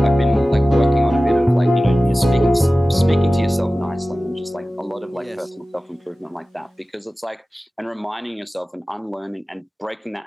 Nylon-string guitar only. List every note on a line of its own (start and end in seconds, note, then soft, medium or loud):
0.00 0.31 C#3 medium
0.00 0.32 B3 medium
0.00 0.33 F4 medium
0.00 0.35 G#4 medium
0.33 0.69 C#3 medium
0.33 0.70 B3 medium
0.33 0.70 F4 medium
0.33 0.72 G#4 medium
0.71 1.07 C#3 medium
0.71 1.09 B3 medium
0.71 1.10 F4 medium
0.71 1.10 G#4 medium
1.09 1.28 C#3 medium
1.09 1.29 B3 medium
1.09 1.28 F4 medium
1.09 1.26 G#4 medium
1.27 1.67 B3 soft
1.27 1.66 F4 soft
1.27 1.64 G#4 soft
1.65 1.85 B3 soft
1.65 1.85 F4 soft
1.65 1.85 G#4 medium
1.84 2.20 C#3 medium
1.84 2.21 B3 medium
1.84 2.22 F4 medium
1.84 2.23 G#4 medium
2.22 2.42 C#3 medium
2.22 2.42 B3 medium
2.22 2.42 F4 medium
2.22 2.40 G#4 medium
2.41 2.59 B3 soft
2.41 2.60 F4 soft
2.41 2.61 G#4 medium
2.59 2.98 C#3 medium
2.59 2.99 B3 medium
2.59 3.00 F4 medium
2.59 3.00 G#4 medium
2.93 6.78 F#3 medium
3.00 6.84 A#3 medium
3.05 6.90 F4 medium
3.10 6.95 G#4 medium